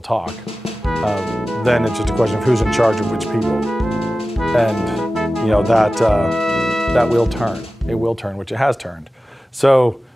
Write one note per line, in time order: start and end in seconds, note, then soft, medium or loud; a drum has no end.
0.27 snare medium
0.47 snare medium
0.65 snare medium
0.84 1.07 E2 medium
0.84 2.62 G#3 medium
0.84 2.63 E4 soft
0.84 1.07 G#4 medium
0.84 1.07 B4 loud
0.84 kick medium
0.95 snare soft
1.05 1.45 E4 medium
1.05 1.45 A4 medium
1.05 snare soft
1.16 snare soft
1.25 1.47 B1 medium
1.25 snare soft
1.46 1.70 G#4 medium
1.46 1.65 B4 medium
1.46 snare soft
1.63 1.86 E2 medium
1.63 1.85 A4 medium
1.63 snare soft
1.69 1.88 E4 medium
1.85 2.05 E4 medium
1.85 2.04 G#4 medium
1.85 snare soft
2.05 2.37 B1 medium
2.05 2.26 B3 medium
2.05 2.27 E4 medium
2.05 kick medium
2.16 snare soft
2.25 2.46 F4 medium
2.25 2.48 A4 medium
2.25 snare soft
2.44 2.62 E4 medium
2.44 2.63 G#4 medium
2.44 snare soft
2.54 snare soft
2.61 2.83 D2 medium
2.61 4.36 A3 medium
2.61 4.36 F4 medium
2.61 kick medium
2.65 2.83 F4 medium
2.65 2.83 A4 loud
2.73 snare soft
2.82 3.02 F4 medium
2.82 snare soft
2.87 3.05 A4 medium
2.91 snare soft
3.01 3.23 A1 medium
3.01 3.22 F4 medium
3.01 3.23 G#4 medium
3.01 snare soft
3.22 3.41 E4 medium
3.22 3.41 G#4 medium
3.22 snare soft
3.41 3.63 D2 loud
3.41 3.61 F4 medium
3.41 3.61 A4 medium
3.41 snare soft
3.61 3.83 G#4 medium
3.61 3.85 B4 medium
3.61 snare soft
3.80 4.11 A1 medium
3.80 4.24 A4 medium
3.80 4.24 C5 medium
3.80 kick medium
3.90 snare soft
4.00 snare soft
4.18 snare soft
4.27 snare soft
4.35 4.58 E2 medium
4.35 6.06 G#3 medium
4.35 6.06 E4 medium
4.35 4.58 G#4 medium
4.35 kick medium
4.39 4.60 B4 loud
4.47 snare soft
4.57 4.64 F4 medium
4.57 4.65 A4 medium
4.57 snare soft
4.63 4.72 E4 medium
4.63 4.72 G#4 medium
4.67 snare soft
4.71 4.97 F4 medium
4.71 4.97 A4 medium
4.76 4.98 B1 medium
4.76 snare soft
4.95 5.05 G#4 medium
4.95 5.06 B4 medium
4.95 snare soft
5.14 5.36 E2 medium
5.14 5.25 E4 loud
5.14 5.24 A4 medium
5.14 snare soft
5.34 5.47 E4 medium
5.34 5.47 G#4 medium
5.34 snare soft
5.47 5.55 D4 medium
5.47 5.56 F4 medium
5.53 5.84 B1 medium
5.53 5.67 B3 medium
5.53 5.70 E4 medium
5.53 kick medium
5.64 5.72 G#4 soft
5.64 snare soft
5.69 5.89 F4 medium
5.69 5.77 B4 medium
5.74 5.93 A4 medium
5.74 snare soft
5.90 6.08 G#4 medium
5.90 snare soft
5.94 6.09 B4 medium
6.00 snare soft
6.07 6.31 E2 medium
6.07 7.65 G#3 medium
6.07 7.63 E4 medium
6.07 7.42 B4 medium
6.07 7.42 E5 loud
6.07 kick medium
6.30 snare soft
6.39 snare soft
6.48 6.71 B1 medium
6.48 snare soft
6.59 snare soft
6.69 snare soft
6.79 snare soft
6.87 7.09 E2 loud
6.87 kick soft
6.87 snare soft
6.99 snare soft
7.10 snare soft
7.17 snare soft
7.26 7.57 B1 medium
7.26 kick medium
7.35 snare soft
7.46 snare soft
7.53 snare soft
7.62 snare soft
7.81 8.02 E2 medium
7.81 8.02 G#3 soft
7.81 8.01 E4 soft
7.81 kick medium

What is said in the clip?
talk, uh, then it's just a question of who's in charge of which people. and you know that uh, that will turn. It will turn, which it has turned. So